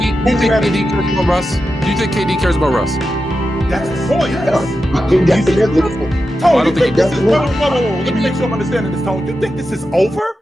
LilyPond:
<<
  \new Staff \with { instrumentName = "Clean electric guitar" } { \time 4/4 \key d \minor \tempo 4 = 96 <d c' d' a'>8 c'8 a'8 c'16 d'16 c'8 d'8 a'8 d'8 | <c g'>8 c'8 g'8 e'8 c'8 e'8 g'8 e'8 | <c g'>8 c'8 g'8 e'8 c'8 e'8 g'8 e'8 | <d f c' d' a'>1 | }
  \new Staff \with { instrumentName = "Tonewheel organ" } { \time 4/4 \key d \minor g'1 | g'1 | a'1 | <c f a d' a'>1 | }
  \new Staff \with { instrumentName = "Tonewheel organ" } { \clef bass \time 4/4 \key d \minor <c f a d'>1 | <c e g e'>1~ | <c e g e'>1 | r1 | }
  \new Staff \with { instrumentName = "Picked electric bass" } { \clef bass \time 4/4 \key d \minor d,8 d,8 d,8 d,8. r16 d,8 d,8 b,,8 | c,8 c,8 c,8 c,8. r16 c,8 c,8 b,,8 | c,8 c,8 c,8 c,8. r16 c,8 c,8 c,8 | d,1 | }
  \new DrumStaff \with { instrumentName = "Drums" } \drummode { \time 4/4 <bd tomfh>8. tomfh16 sn8 tomfh8 bd8 bd16 tomfh16 sn4 | <bd tomfh>8. tomfh16 sn8 tomfh8 bd8. tomfh16 sn4 | <bd tomfh>8. tomfh16 sn8 tomfh8 <bd sn>16 sn16 sn16 sn16 sn16 sn16 sn16 sn16 | <cymc bd>4 r4 r4 r4 | }
>>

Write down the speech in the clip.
KD, you think had- KD cares about Russ? Do you think KD cares about Russ? That's Yes, the point. Yes, I He do. definitely. Tone, I don't you think think he this does. is whoa, whoa, whoa, whoa. Let me make sure I'm understanding this tone. You think this is over?